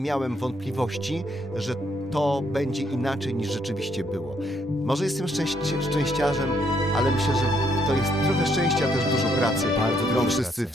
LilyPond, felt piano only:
\new Staff \with { instrumentName = "Felt piano" } { \time 3/4 \key g \major \tempo 4 = 70 \tuplet 3/2 { g,8 d'8 g'8 b'8 a'8 b'8 d'8 d8 g'8 } | \tuplet 3/2 { g,8 d'8 g'8 b'8 a'8 b'8 d'8 d8 g'8 } | \tuplet 3/2 { g,8 d8 d'8 b'8 d'8 b'8 d'8 b'8 d'8 } | \tuplet 3/2 { g,8 d8 d'8 b'8 d'8 b'8 d'8 b'8 d'8 } | }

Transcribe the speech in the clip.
miałem miałem wątpliwości, że to będzie inaczej niż rzeczywiście było. Może jestem szczęści szczęściarzem, ale myślę, że to jest trochę szczęścia, też dużo pracy, Bardzo którą wszyscy pracy.